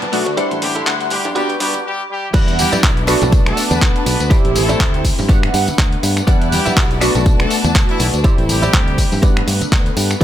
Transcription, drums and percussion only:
0.02 closed hi-hat soft
0.02 tambourine soft
0.02 high conga medium
0.02 low conga loud
0.13 open hi-hat loud
0.13 tambourine medium
0.27 closed hi-hat soft
0.27 tambourine soft
0.37 closed hi-hat medium
0.37 tambourine soft
0.51 closed hi-hat soft
0.51 tambourine soft
0.62 open hi-hat loud
0.62 tambourine medium
0.62 high conga medium
0.75 closed hi-hat soft
0.75 tambourine soft
0.87 clap loud
0.87 closed hi-hat medium
0.87 tambourine medium
1.01 closed hi-hat soft
1.01 tambourine soft
1.10 open hi-hat loud
1.10 tambourine medium
1.25 closed hi-hat soft
1.25 tambourine soft
1.25 low conga medium
1.36 closed hi-hat medium
1.36 tambourine medium
1.36 high conga loud
1.49 closed hi-hat soft
1.49 tambourine soft
1.60 open hi-hat loud
1.60 tambourine medium
1.74 closed hi-hat soft
1.74 tambourine soft
1.74 high conga medium
2.34 kick loud
2.34 closed hi-hat medium
2.34 crash loud
2.34 tambourine soft
2.48 closed hi-hat soft
2.48 tambourine soft
2.59 open hi-hat loud
2.59 tambourine medium
2.59 high conga medium
2.72 closed hi-hat soft
2.72 tambourine soft
2.72 low conga medium
2.83 kick loud
2.83 clap loud
2.83 closed hi-hat medium
2.83 tambourine soft
2.83 tambourine medium
2.97 closed hi-hat soft
2.97 tambourine soft
3.07 finger snap medium
3.07 open hi-hat loud
3.07 tambourine loud
3.07 tambourine medium
3.22 closed hi-hat soft
3.22 tambourine soft
3.22 low conga loud
3.32 kick loud
3.32 closed hi-hat medium
3.32 tambourine soft
3.32 tambourine medium
3.32 high conga medium
3.46 finger snap medium
3.46 closed hi-hat soft
3.46 tambourine soft
3.57 open hi-hat loud
3.57 tambourine medium
3.71 closed hi-hat soft
3.71 tambourine soft
3.71 high conga medium
3.82 kick loud
3.82 clap loud
3.82 closed hi-hat medium
3.82 tambourine medium
3.96 closed hi-hat soft
3.96 tambourine soft
4.06 open hi-hat loud
4.06 tambourine loud
4.06 tambourine medium
4.20 closed hi-hat soft
4.20 tambourine soft
4.31 kick loud
4.31 closed hi-hat medium
4.31 tambourine soft
4.45 closed hi-hat soft
4.45 tambourine soft
4.56 open hi-hat loud
4.56 tambourine medium
4.56 high conga medium
4.69 closed hi-hat soft
4.69 tambourine soft
4.69 low conga medium
4.80 kick loud
4.80 clap loud
4.80 closed hi-hat medium
4.80 tambourine soft
4.94 closed hi-hat soft
4.94 tambourine soft
5.05 kick medium
5.05 open hi-hat loud
5.05 tambourine medium
5.19 open hi-hat medium
5.19 tambourine soft
5.19 low conga loud
5.29 kick loud
5.29 closed hi-hat medium
5.29 tambourine soft
5.29 tambourine medium
5.29 high conga medium
5.43 finger snap medium
5.43 closed hi-hat soft
5.43 tambourine soft
5.43 low conga medium
5.54 open hi-hat loud
5.54 tambourine medium
5.68 closed hi-hat soft
5.68 tambourine soft
5.68 high conga medium
5.78 kick loud
5.78 clap loud
5.78 closed hi-hat medium
5.78 tambourine soft
5.78 tambourine medium
5.92 closed hi-hat soft
5.92 tambourine soft
6.03 open hi-hat loud
6.03 tambourine loud
6.03 tambourine medium
6.17 finger snap medium
6.17 closed hi-hat soft
6.17 tambourine soft
6.28 kick loud
6.28 closed hi-hat medium
6.28 tambourine soft
6.41 closed hi-hat soft
6.41 tambourine soft
6.52 open hi-hat loud
6.52 tambourine medium
6.52 high conga medium
6.66 closed hi-hat soft
6.66 tambourine soft
6.66 low conga medium
6.77 kick loud
6.77 clap loud
6.77 closed hi-hat medium
6.77 tambourine soft
6.91 closed hi-hat soft
6.91 tambourine soft
7.01 finger snap medium
7.01 open hi-hat loud
7.01 tambourine medium
7.15 closed hi-hat soft
7.15 tambourine soft
7.15 low conga medium
7.26 kick loud
7.26 closed hi-hat medium
7.26 tambourine soft
7.26 high conga medium
7.40 finger snap medium
7.40 closed hi-hat soft
7.40 tambourine soft
7.51 open hi-hat loud
7.51 tambourine medium
7.64 closed hi-hat soft
7.64 tambourine soft
7.64 high conga medium
7.75 kick loud
7.75 clap loud
7.75 closed hi-hat medium
7.75 tambourine medium
7.75 tambourine soft
7.89 closed hi-hat soft
7.89 tambourine soft
8.00 open hi-hat loud
8.00 tambourine medium
8.14 closed hi-hat soft
8.14 tambourine soft
8.24 kick loud
8.24 closed hi-hat medium
8.24 tambourine soft
8.38 closed hi-hat soft
8.38 tambourine soft
8.49 open hi-hat loud
8.49 tambourine medium
8.49 high conga medium
8.63 closed hi-hat soft
8.63 tambourine soft
8.63 low conga medium
8.73 kick loud
8.73 clap loud
8.73 closed hi-hat medium
8.73 tambourine medium
8.73 tambourine soft
8.88 closed hi-hat soft
8.88 tambourine soft
8.98 kick medium
8.98 open hi-hat loud
8.98 tambourine medium
9.12 open hi-hat medium
9.12 tambourine soft
9.12 low conga medium
9.23 kick loud
9.23 closed hi-hat medium
9.23 tambourine soft
9.23 tambourine medium
9.23 high conga loud
9.37 finger snap medium
9.37 closed hi-hat soft
9.37 tambourine soft
9.37 low conga medium
9.48 open hi-hat loud
9.48 tambourine medium
9.61 closed hi-hat soft
9.61 tambourine soft
9.61 high conga medium
9.72 kick loud
9.72 clap loud
9.72 closed hi-hat medium
9.72 tambourine soft
9.86 closed hi-hat soft
9.86 tambourine soft
9.97 open hi-hat loud
9.97 tambourine loud
9.97 tambourine medium
10.11 finger snap medium
10.11 closed hi-hat soft
10.11 tambourine soft

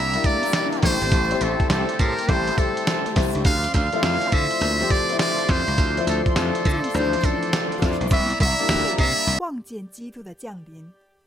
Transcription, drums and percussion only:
0.14 closed hi-hat medium
0.24 kick loud
0.24 closed hi-hat medium
0.24 tambourine medium
0.43 closed hi-hat medium
0.53 snare loud
0.53 closed hi-hat medium
0.53 tambourine loud
0.72 closed hi-hat medium
0.82 kick medium
0.82 snare medium
0.82 closed hi-hat medium
0.82 tambourine medium
1.02 closed hi-hat medium
1.12 kick loud
1.12 closed hi-hat medium
1.12 tambourine medium
1.31 closed hi-hat medium
1.41 closed hi-hat medium
1.41 tambourine medium
1.60 kick medium
1.60 closed hi-hat soft
1.70 snare loud
1.70 closed hi-hat medium
1.70 tambourine medium
1.89 closed hi-hat medium
1.99 kick loud
1.99 closed hi-hat medium
1.99 tambourine medium
2.19 closed hi-hat medium
2.29 kick medium
2.29 closed hi-hat medium
2.47 closed hi-hat medium
2.58 kick medium
2.58 closed hi-hat medium
2.58 tambourine medium
2.77 closed hi-hat medium
2.87 snare loud
2.87 closed hi-hat medium
2.87 tambourine loud
3.06 closed hi-hat medium
3.16 kick loud
3.16 snare medium
3.16 open hi-hat medium
3.16 tambourine medium
3.35 closed hi-hat medium
3.45 kick loud
3.45 closed hi-hat medium
3.45 tambourine medium
3.64 closed hi-hat medium
3.74 kick medium
3.74 closed hi-hat medium
3.74 tambourine medium
3.93 closed hi-hat soft
4.03 snare loud
4.03 closed hi-hat medium
4.03 tambourine medium
4.21 closed hi-hat medium
4.32 kick loud
4.32 closed hi-hat medium
4.32 tambourine medium
4.51 closed hi-hat medium
4.61 closed hi-hat medium
4.80 closed hi-hat medium
4.90 kick medium
4.90 closed hi-hat medium
4.90 tambourine medium
5.09 closed hi-hat medium
5.19 snare loud
5.19 closed hi-hat medium
5.19 tambourine loud
5.39 closed hi-hat medium
5.48 kick loud
5.48 snare medium
5.48 closed hi-hat medium
5.48 tambourine medium
5.68 closed hi-hat medium
5.78 kick loud
5.78 closed hi-hat medium
5.78 tambourine medium
5.97 closed hi-hat medium
6.07 closed hi-hat medium
6.07 tambourine medium
6.26 kick loud
6.26 closed hi-hat soft
6.36 snare loud
6.36 closed hi-hat medium
6.36 tambourine medium
6.55 closed hi-hat medium
6.65 kick loud
6.65 closed hi-hat medium
6.65 tambourine medium
6.84 closed hi-hat medium
6.94 closed hi-hat medium
7.13 closed hi-hat medium
7.24 kick medium
7.24 closed hi-hat medium
7.24 tambourine medium
7.43 closed hi-hat medium
7.53 snare loud
7.53 closed hi-hat medium
7.53 tambourine loud
7.72 closed hi-hat medium
7.82 kick loud
7.82 snare medium
7.82 closed hi-hat medium
7.82 tambourine medium
8.01 closed hi-hat medium
8.11 kick loud
8.11 closed hi-hat medium
8.11 tambourine medium
8.30 closed hi-hat medium
8.40 kick medium
8.40 closed hi-hat medium
8.40 tambourine medium
8.59 closed hi-hat soft
8.69 snare loud
8.69 closed hi-hat medium
8.69 tambourine medium
8.88 closed hi-hat medium
8.98 kick loud
8.98 closed hi-hat medium
8.98 tambourine medium
9.18 closed hi-hat medium
9.28 closed hi-hat medium

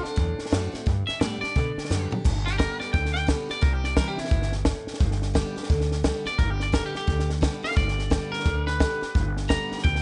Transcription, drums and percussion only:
0.05 snare soft
0.17 kick loud
0.17 snare soft
0.39 snare soft
0.46 snare soft
0.53 snare loud
0.53 hi-hat pedal medium
0.74 snare soft
0.87 kick loud
0.87 snare soft
1.08 snare soft
1.21 snare loud
1.21 hi-hat pedal medium
1.43 snare soft
1.56 kick loud
1.56 snare soft
1.78 snare soft
1.85 snare soft
1.91 snare medium
1.91 hi-hat pedal medium
2.12 floor tom medium
2.25 kick loud
2.25 snare soft
2.25 crash medium
2.47 snare soft
2.59 kick medium
2.59 snare loud
2.59 hi-hat pedal medium
2.80 snare soft
2.94 kick loud
2.94 snare soft
3.05 snare soft
3.15 snare soft
3.28 kick medium
3.28 snare loud
3.28 hi-hat pedal medium
3.50 snare soft
3.63 kick loud
3.63 snare soft
3.84 snare soft
3.97 kick medium
3.97 snare loud
3.97 hi-hat pedal medium
4.18 snare soft
4.25 snare soft
4.31 kick loud
4.31 snare soft
4.42 snare soft
4.52 snare soft
4.65 kick medium
4.65 snare loud
4.65 hi-hat pedal medium
4.87 snare soft
4.94 snare soft
5.00 kick loud
5.00 snare soft
5.11 snare soft
5.22 snare soft
5.35 kick medium
5.35 snare loud
5.35 hi-hat pedal medium
5.57 snare soft
5.63 snare soft
5.70 kick loud
5.70 snare soft
5.81 snare soft
5.92 snare soft
6.04 kick medium
6.04 snare loud
6.04 hi-hat pedal medium
6.26 snare soft
6.39 kick loud
6.39 snare soft
6.60 snare soft
6.73 kick medium
6.73 snare loud
6.73 hi-hat pedal medium
6.95 snare soft
7.08 kick loud
7.08 snare soft
7.19 snare soft
7.30 snare soft
7.42 kick medium
7.42 snare loud
7.42 hi-hat pedal medium
7.64 snare soft
7.71 snare soft
7.77 kick loud
7.77 snare soft
7.88 snare soft
7.99 snare soft
8.11 kick medium
8.11 snare loud
8.11 hi-hat pedal medium
8.33 snare soft
8.40 snare soft
8.46 kick loud
8.46 snare soft
8.67 snare soft
8.80 kick medium
8.80 snare loud
8.80 hi-hat pedal medium
9.02 snare soft
9.15 kick loud
9.15 snare soft
9.37 snare soft
9.50 kick medium
9.50 snare loud
9.50 hi-hat pedal medium
9.72 snare soft
9.78 snare soft
9.85 kick loud
9.85 snare soft
9.95 snare soft

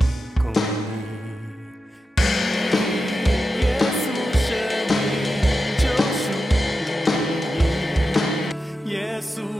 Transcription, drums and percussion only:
0.01 kick loud
0.01 open hi-hat medium
0.36 kick medium
0.54 snare loud
0.54 open hi-hat soft
2.17 kick loud
2.17 crash loud
2.17 crash medium
2.53 crash medium
2.71 snare loud
2.71 crash medium
3.08 crash medium
3.25 kick loud
3.25 crash medium
3.62 kick medium
3.62 crash medium
3.79 snare loud
3.79 crash medium
4.15 crash medium
4.33 kick loud
4.33 crash medium
4.70 crash medium
4.89 snare loud
4.89 crash medium
5.25 crash medium
5.43 kick loud
5.43 crash medium
5.79 kick medium
5.79 crash medium
5.97 snare loud
5.97 crash medium
6.32 crash medium
6.50 kick loud
6.50 crash medium
6.87 crash medium
7.05 snare loud
7.05 crash medium
7.42 crash medium
7.60 kick loud
7.60 crash medium
7.96 kick medium
7.96 crash medium
8.14 snare loud
8.14 crash medium

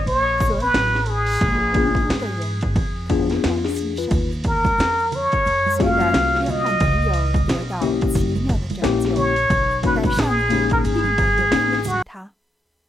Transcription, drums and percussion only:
0.07 ride medium
0.40 kick loud
0.40 ride medium
0.60 ride soft
0.74 snare loud
0.74 hi-hat pedal medium
0.74 ride medium
0.95 snare soft
1.06 ride medium
1.27 ride soft
1.41 kick loud
1.41 ride medium
1.74 kick medium
1.74 ride medium
1.95 kick medium
1.95 ride soft
2.10 snare loud
2.10 hi-hat pedal medium
2.10 ride medium
2.42 ride medium
2.61 kick medium
2.61 ride soft
2.76 kick medium
2.76 ride medium
3.10 kick medium
3.10 ride medium
3.30 snare soft
3.30 ride soft
3.44 snare loud
3.44 hi-hat pedal medium
3.44 ride medium
3.64 snare soft
3.76 ride medium
3.97 ride soft
4.11 kick loud
4.11 ride medium
4.11 shaker medium
4.32 shaker soft
4.44 kick medium
4.44 ride medium
4.44 shaker soft
4.65 kick medium
4.65 ride soft
4.65 high conga medium
4.65 shaker soft
4.78 snare loud
4.78 hi-hat pedal medium
4.78 ride medium
4.78 shaker medium
4.99 shaker soft
5.12 ride medium
5.12 low conga medium
5.12 shaker soft
5.32 kick medium
5.32 ride soft
5.32 shaker soft
5.46 ride medium
5.46 shaker medium
5.66 high conga medium
5.66 shaker soft
5.79 kick loud
5.79 ride medium
5.79 shaker soft
6.00 ride soft
6.00 high conga medium
6.00 shaker soft
6.14 snare loud
6.14 hi-hat pedal medium
6.14 ride medium
6.14 shaker medium
6.35 snare soft
6.35 shaker soft
6.46 ride medium
6.46 high conga soft
6.46 low conga medium
6.46 shaker soft
6.66 ride soft
6.66 shaker medium
6.80 kick loud
6.80 ride medium
6.80 shaker medium
7.02 shaker soft
7.14 ride medium
7.14 shaker soft
7.34 kick medium
7.34 ride soft
7.34 high conga medium
7.34 shaker soft
7.49 snare loud
7.49 hi-hat pedal medium
7.49 ride medium
7.49 shaker medium
7.70 shaker soft
7.82 ride medium
7.82 low conga medium
7.82 shaker soft
8.01 kick medium
8.01 ride soft
8.01 shaker soft
8.15 kick medium
8.15 ride medium
8.15 shaker medium
8.36 high conga medium
8.36 shaker soft
8.49 kick medium
8.49 ride medium
8.49 shaker soft
8.70 ride soft
8.70 high conga medium
8.70 shaker soft
8.84 snare loud
8.84 hi-hat pedal medium
8.84 ride medium
8.84 shaker medium
9.04 snare soft
9.04 shaker soft
9.16 ride medium
9.16 high conga soft
9.16 low conga medium
9.16 shaker soft
9.36 ride soft
9.36 shaker medium
9.50 kick loud
9.50 ride medium
9.50 shaker medium
9.71 shaker soft
9.83 kick medium
9.83 ride medium
9.83 shaker soft
10.04 kick medium
10.04 ride soft
10.04 high conga medium
10.04 shaker soft
10.17 snare loud
10.17 hi-hat pedal medium
10.17 ride medium
10.17 shaker medium
10.39 shaker soft
10.50 ride medium
10.50 low conga medium
10.50 shaker soft
10.70 kick medium
10.70 ride soft
10.70 shaker soft
10.85 ride medium
10.85 shaker medium
11.04 high conga medium
11.04 shaker soft
11.18 kick loud
11.18 ride medium
11.18 shaker soft
11.38 ride soft
11.38 high conga medium
11.38 shaker soft
11.52 snare loud
11.52 hi-hat pedal medium
11.52 ride medium
11.52 shaker medium
11.72 snare soft
11.72 shaker soft
11.85 ride medium
11.85 high conga soft
11.85 low conga medium
11.85 shaker soft

